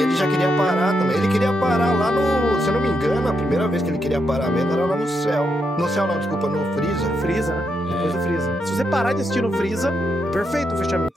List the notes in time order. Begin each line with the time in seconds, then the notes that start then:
Already playing: C4 D#4
0.00 G4
0.20 D3 F#4
0.43 A4
0.66 F#3 D4 A4
0.90 A4
1.14 G2 G4
1.38 D4
1.61 F2 A#3
1.85 D4
2.08 D2 G4
2.31 A#3
2.55 D#2 D4
2.79 G4
3.02 D2
3.26 D4
3.49 F2 A#3
3.73 D4
3.96 D#2 G4
4.20 A#3
4.43 F2 D4 G4
4.68 G4
4.90 D3 A4
5.14 A4
5.38 F4 A#4
5.60 A4 D5
5.82 G2 C5 D5
6.06 F4
6.29 A4 D5
6.52 A#4 D5
6.73 D2 A3 A4
6.98 A4 A#4
7.21 F4 C5
7.45 A4
7.68 F2 D5
7.91 F4
8.13 A4 C5
8.36 D5
8.59 G2 A#4
8.83 G4 C5
9.06 E4 D5
9.28 G4 C5
9.52 F2 A#4
9.75 E4 C5
9.98 G4
10.21 A#4 D5
10.44 E2 E5
10.68 G4
10.91 E4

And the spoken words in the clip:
ele já queria parar também. Ele queria parar lá no... Se eu não me engano, a primeira vez que ele queria parar mesmo era lá no céu. No céu não, desculpa, no Freeza. No Freeza, né? É. Depois do Freeza. Se você parar de assistir no Freeza, é perfeito o fechamento